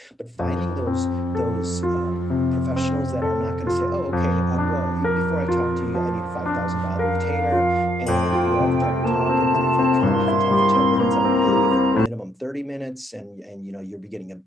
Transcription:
0.37 cello section F2, grand piano F2
0.87 grand piano C4
1.35 grand piano A4
1.83 grand piano F4
2.30 grand piano C3
2.76 grand piano C4
3.22 grand piano A4
3.67 grand piano F4
4.13 cello section F2, grand piano F2
4.58 grand piano D4
5.04 grand piano A#4
5.48 grand piano F4
5.95 grand piano F3
6.46 grand piano D4
6.97 grand piano A#4, flute section F5
7.52 grand piano F4
8.07 grand piano F2, bassoon A3, clarinet F4, cor anglais C5, flute section G5, triangle
8.33 grand piano F4
8.58 grand piano C3
8.82 grand piano C4
9.03 bassoon A3, grand piano A#3, clarinet F4, cor anglais C5, flute section A5
9.29 grand piano C4
9.54 grand piano C3
9.79 grand piano C4
10.02 grand piano G2, bassoon A#3, clarinet E4, cor anglais C5, flute section C6
10.28 grand piano E4
10.51 grand piano G3
10.75 grand piano C4
10.99 bassoon A#3, grand piano A#3, clarinet E4, cor anglais C5, flute section A#5
11.25 grand piano C4
11.47 grand piano G3
11.71 grand piano C4
11.94 grand piano A2, bassoon A3, clarinet F4, cor anglais C5, flute section A5

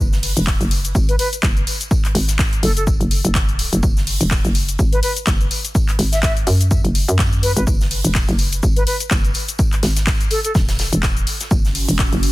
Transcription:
0.00 fm bass F#1
0.13 snare, shaker
0.23 open hi-hat
0.37 fm bass E1, closed hi-hat, shaker
0.46 kick, snare, clap, open hi-hat, tambourine, shaker
0.61 fm bass F#1, closed hi-hat, shaker
0.71 open hi-hat, tambourine
0.85 closed hi-hat, shaker
0.95 fm bass G#1, kick, tambourine, shaker
1.09 flute B4, closed hi-hat, shaker
1.19 flute B4, open hi-hat, tambourine
1.33 closed hi-hat, shaker
1.42 fm bass F#1, kick, snare, clap, tambourine, shaker
1.57 closed hi-hat, shaker
1.67 open hi-hat, tambourine
1.81 closed hi-hat, shaker
1.91 kick, tambourine, shaker
2.05 clap, closed hi-hat, shaker
2.15 fm bass G#1, open hi-hat, tambourine
2.28 snare, closed hi-hat, shaker
2.39 kick, snare, clap, open hi-hat, tambourine, shaker
2.53 closed hi-hat, shaker
2.63 fm bass F#1, flute A4, open hi-hat, tambourine
2.77 flute A4, closed hi-hat, shaker
2.87 kick, tambourine, shaker
3.00 fm bass F#1, closed hi-hat, shaker
3.11 open hi-hat, tambourine
3.25 fm bass F#1, closed hi-hat, shaker
3.35 kick, snare, clap, tambourine, shaker
3.49 closed hi-hat, shaker
3.59 open hi-hat, tambourine
3.73 fm bass F#1, closed hi-hat, shaker
3.83 fm bass F#1, kick, tambourine, shaker
3.97 snare, shaker
4.07 open hi-hat
4.21 fm bass E1, closed hi-hat, shaker
4.31 kick, snare, clap, open hi-hat, tambourine, shaker
4.45 fm bass F#1, closed hi-hat, shaker
4.55 open hi-hat, tambourine
4.69 closed hi-hat, shaker
4.79 fm bass G#1, kick, tambourine, shaker
4.93 flute B4, closed hi-hat, shaker
5.03 flute B4, open hi-hat, tambourine
5.17 closed hi-hat, shaker
5.27 fm bass F#1, kick, snare, clap, tambourine, shaker
5.41 closed hi-hat, shaker
5.51 open hi-hat, tambourine
5.65 closed hi-hat, shaker
5.75 kick, tambourine, shaker
5.88 clap, closed hi-hat, shaker
5.99 fm bass G#1, open hi-hat, tambourine
6.12 flute E5, snare, closed hi-hat, shaker
6.23 flute E5, kick, snare, clap, open hi-hat, tambourine, shaker
6.37 closed hi-hat, shaker
6.47 fm bass F#2, open hi-hat, tambourine
6.61 closed hi-hat, shaker
6.71 kick, tambourine, shaker
6.84 fm bass F#1, closed hi-hat, shaker
6.95 open hi-hat, tambourine
7.08 fm bass F#2, closed hi-hat, shaker
7.19 kick, snare, clap, tambourine, shaker
7.33 closed hi-hat, shaker
7.43 flute B4, open hi-hat, tambourine
7.57 fm bass G#1, flute B4, closed hi-hat, shaker
7.67 fm bass F#1, kick, tambourine, shaker
7.81 snare, shaker
7.91 open hi-hat
8.04 fm bass E1, closed hi-hat, shaker
8.15 kick, snare, clap, open hi-hat, tambourine, shaker
8.29 fm bass F#1, closed hi-hat, shaker
8.38 open hi-hat, tambourine
8.52 closed hi-hat, shaker
8.63 fm bass G#1, kick, tambourine, shaker
8.76 flute B4, closed hi-hat, shaker
8.87 flute B4, open hi-hat, tambourine
9.00 closed hi-hat, shaker
9.11 fm bass F#1, kick, snare, clap, tambourine, shaker
9.25 closed hi-hat, shaker
9.34 open hi-hat, tambourine
9.49 closed hi-hat, shaker
9.59 kick, tambourine, shaker
9.72 clap, closed hi-hat, shaker
9.83 fm bass G#1, snare, open hi-hat, tambourine
9.97 snare, closed hi-hat, shaker
10.07 kick, snare, clap, open hi-hat, tambourine, shaker
10.21 closed hi-hat, shaker
10.30 flute A4, open hi-hat, tambourine
10.45 flute A4, closed hi-hat, shaker
10.55 fm bass E1, kick, snare, tambourine, shaker
10.68 snare, closed hi-hat, tambourine, shaker
10.79 snare, open hi-hat, tambourine
10.93 fm bass E1, closed hi-hat, shaker
11.03 kick, snare, clap, tambourine, shaker
11.17 closed hi-hat, shaker
11.27 open hi-hat, tambourine
11.41 snare, closed hi-hat, shaker
11.51 fm bass F#1, ambient pad C#4, kick, tambourine, shaker
11.60 ambient pad F#4
11.65 snare, shaker
11.75 open hi-hat
11.88 fm bass E1, closed hi-hat, shaker
11.99 kick, snare, clap, open hi-hat, tambourine, shaker
12.13 fm bass F#1, closed hi-hat, shaker
12.23 open hi-hat, tambourine

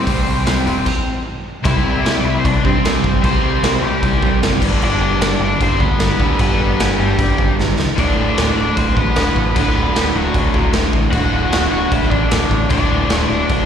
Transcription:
Already playing: overdriven electric guitar C4 C5
0.07 picked electric bass C2, overdriven electric guitar C3 G3 C4, kick, open hi-hat
0.26 picked electric bass C2, open hi-hat
0.46 picked electric bass C2, overdriven electric guitar C3 G3 C4, snare, open hi-hat
0.66 picked electric bass E1, overdriven electric guitar C3 G3 C4, open hi-hat
0.86 kick, crash
1.65 picked electric bass C2, overdriven electric guitar C3 G3 C4 E4 E5, kick, crash
1.86 picked electric bass C2
2.05 picked electric bass C2, snare, crash
2.21 picked electric bass C2, overdriven electric guitar D5
2.25 overdriven electric guitar E4 E5
2.39 overdriven electric guitar C5
2.44 picked electric bass C2, overdriven electric guitar D4 D5, kick, crash
2.64 picked electric bass G2, overdriven electric guitar C3 G3 C4 C5, kick
2.84 picked electric bass C2, overdriven electric guitar C3 G3 C4, snare, crash
3.04 picked electric bass G1, kick
3.23 picked electric bass C2, overdriven electric guitar C3 G3 C4 C5, kick, crash
3.42 picked electric bass C2
3.63 picked electric bass C2, snare, crash
3.82 picked electric bass C2, overdriven electric guitar G3 G4
4.02 picked electric bass C2, kick, crash
4.21 picked electric bass C2, overdriven electric guitar C3 G3 C4, kick
4.41 picked electric bass F#1, overdriven electric guitar C3 G3 C4, snare, crash
4.61 picked electric bass G1, overdriven electric guitar G2 D3 G3, kick, crash
4.82 picked electric bass G1, overdriven electric guitar D4 D5, crash
5.00 picked electric bass G1
5.21 picked electric bass G1, snare, crash
5.40 picked electric bass G1
5.44 overdriven electric guitar D4 D5
5.60 picked electric bass G1, overdriven electric guitar G2 D3 G3 C4 C5, kick, crash
5.79 picked electric bass D2, overdriven electric guitar G2 D3 G3 B3 B4, kick
5.99 picked electric bass G1, snare, crash
6.19 picked electric bass D1, overdriven electric guitar G2 D3 G3, kick
6.39 picked electric bass G1, overdriven electric guitar B3 B4, kick, crash
6.59 picked electric bass G1
6.79 picked electric bass G1, snare, crash
7.00 picked electric bass G1, overdriven electric guitar G3 G4
7.18 picked electric bass G1, overdriven electric guitar G2 D3 G3, kick, crash
7.38 picked electric bass G1, overdriven electric guitar G2 D3 G3, kick
7.59 picked electric bass G1, snare
7.79 picked electric bass C#2, snare
7.97 picked electric bass D1, overdriven electric guitar D2 A2 D3 D4 D5, kick, crash
8.17 picked electric bass D1
8.37 picked electric bass D1, snare, crash
8.57 picked electric bass D1, overdriven electric guitar D4 D5
8.77 picked electric bass D1, overdriven electric guitar C4 C5, kick, crash
8.96 picked electric bass A1, overdriven electric guitar D2 A2 D3 B3 B4, kick
9.16 picked electric bass D1, overdriven electric guitar D2 A2 D3, snare, crash
9.36 picked electric bass A1, kick
9.55 picked electric bass D1, overdriven electric guitar D2 A2 D3 B3 B4, kick, crash
9.76 picked electric bass D1
9.96 picked electric bass D1, snare, crash
10.15 picked electric bass D1, overdriven electric guitar F#3 F#4
10.34 picked electric bass D1, kick, crash
10.54 picked electric bass D1, overdriven electric guitar D2 A2 D3, kick
10.73 picked electric bass D1, overdriven electric guitar D2 A2 D3, snare, crash
10.93 picked electric bass A1, kick
11.12 picked electric bass D1, overdriven electric guitar D2 A2 D3 F#4 F#5, kick, crash
11.32 picked electric bass D1
11.52 picked electric bass D1, snare, crash
11.72 picked electric bass D1, overdriven electric guitar F#4 F#5
11.92 picked electric bass D1, overdriven electric guitar E4 E5, kick, crash
12.10 picked electric bass A1, overdriven electric guitar D2 A2 D3 D4 D5, kick
12.30 picked electric bass D1, overdriven electric guitar D2 A2 D3, snare, crash
12.51 picked electric bass A1, kick
12.70 picked electric bass D1, overdriven electric guitar D2 A2 D3 D4 D5, kick, crash
12.90 picked electric bass D1
13.10 picked electric bass D1, snare, crash
13.18 overdriven electric guitar C5
13.29 picked electric bass D1, overdriven electric guitar D4 D5
13.50 picked electric bass D1, kick, crash

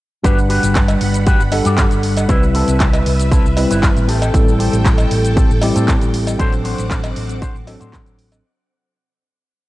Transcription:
0.23 fingered electric bass G1, tine electric piano G3 D4 B4 F#5, string machine G3 F#5 B5, clean electric guitar F#4 G4 B4, kick, closed hi-hat, shaker
0.38 shaker
0.49 clean electric guitar F#4 G4 B4, open hi-hat
0.63 fingered electric bass G1, closed hi-hat, shaker
0.75 kick, clap, closed hi-hat, shaker
0.88 closed hi-hat, cowbell, shaker
1.00 fingered electric bass G1, muted clean electric guitar stroke, open hi-hat
1.14 closed hi-hat, shaker
1.26 clean electric guitar F#4 G4 B4, kick, closed hi-hat, shaker
1.40 fingered electric bass G1, shaker
1.51 tine electric piano G3 D4 A4 F#5, muted clean electric guitar stroke, open hi-hat, cowbell
1.65 fingered electric bass G2, clean electric guitar F#4 G4 D5, closed hi-hat, shaker
1.78 kick, clap, closed hi-hat, shaker
1.91 fingered electric bass G1, closed hi-hat, shaker
2.03 muted clean electric guitar stroke, open hi-hat
2.17 closed hi-hat, cowbell, shaker
2.28 fingered electric bass C2, tine electric piano G3 C4 E4 B4, clean electric guitar C4 E4 B4, string machine B4 E5, kick, closed hi-hat, shaker
2.43 shaker
2.54 clean electric guitar C4 E4 A4, open hi-hat
2.68 fingered electric bass C2, closed hi-hat, shaker
2.80 kick, clap, closed hi-hat, shaker
2.93 closed hi-hat, cowbell, shaker
3.05 fingered electric bass C2, muted clean electric guitar stroke, open hi-hat
3.19 closed hi-hat, shaker
3.31 clean electric guitar C4 E4 A4, kick, closed hi-hat, shaker
3.45 fingered electric bass C2, shaker
3.57 tine electric piano G3 C4 E4 B4, muted clean electric guitar stroke, open hi-hat, cowbell
3.70 fingered electric bass G1, clean electric guitar C4 E4 B4, closed hi-hat, shaker
3.83 kick, clap, closed hi-hat, shaker
3.96 fingered electric bass A1, closed hi-hat, shaker
4.08 clean electric guitar C4 G4 A4, string machine A4 G5, open hi-hat
4.22 closed hi-hat, cowbell, shaker
4.34 fingered electric bass A1, tine electric piano G3 C4 E4 A4, kick, closed hi-hat, shaker
4.48 shaker
4.59 clean electric guitar C4 G4 A4, open hi-hat
4.73 fingered electric bass A1, closed hi-hat, shaker
4.85 kick, clap, closed hi-hat, shaker
4.98 closed hi-hat, cowbell, shaker
5.10 fingered electric bass A1, muted clean electric guitar stroke, open hi-hat
5.25 closed hi-hat, shaker
5.36 clean electric guitar C4 G4 A4, kick, closed hi-hat, shaker
5.50 fingered electric bass A1, shaker
5.62 tine electric piano G3 C4 E4 G4, muted clean electric guitar stroke, open hi-hat, cowbell
5.75 fingered electric bass A2, clean electric guitar C4 G4 A4, closed hi-hat, shaker
5.88 kick, clap, closed hi-hat, shaker
6.01 fingered electric bass A1, closed hi-hat, shaker
6.13 muted clean electric guitar stroke, open hi-hat
6.27 closed hi-hat, cowbell, shaker
6.38 tine electric piano F#3 C4 D4 A4, string machine C4 F#5 D6, clean electric guitar D4 F#4 C5, kick, closed hi-hat, shaker
6.53 closed hi-hat, shaker
6.64 clean electric guitar D4 F#4 C5, open hi-hat
6.78 fingered electric bass A1, closed hi-hat, shaker
6.91 kick, clap, closed hi-hat, shaker
7.04 closed hi-hat, cowbell, shaker
7.15 fingered electric bass A1, muted clean electric guitar stroke, open hi-hat
7.29 closed hi-hat, shaker
7.41 clean electric guitar D4 F#4 C5, kick, closed hi-hat, shaker
7.55 fingered electric bass A1, shaker
7.67 tine electric piano F#3 C4 D4 A4, muted clean electric guitar stroke, open hi-hat, cowbell
7.79 fingered electric bass A2, clean electric guitar D4 F#4 C5, closed hi-hat, shaker
7.93 kick, clap, closed hi-hat, shaker
8.06 fingered electric bass A1, closed hi-hat, shaker
8.18 muted clean electric guitar stroke, open hi-hat
8.32 closed hi-hat, cowbell, shaker

